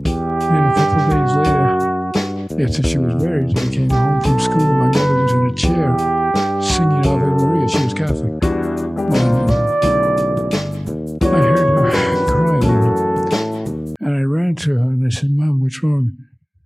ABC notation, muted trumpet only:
X:1
M:4/4
L:1/16
Q:"Swing 16ths" 1/4=86
K:Edor
V:1 name="Muted trumpet"
G6 F8 z2 | z6 G2 A4 B3 z | G6 F2 A6 z2 | z4 =c2 d8 z2 |
c4 B4 A6 z2 |]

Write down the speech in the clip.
And a couple of days later, after she was buried, I came home from school and my mother was in a chair singing Ave Maria. She was Catholic. And uh, I heard her crying. And I ran to her and I said, Mom, what's wrong?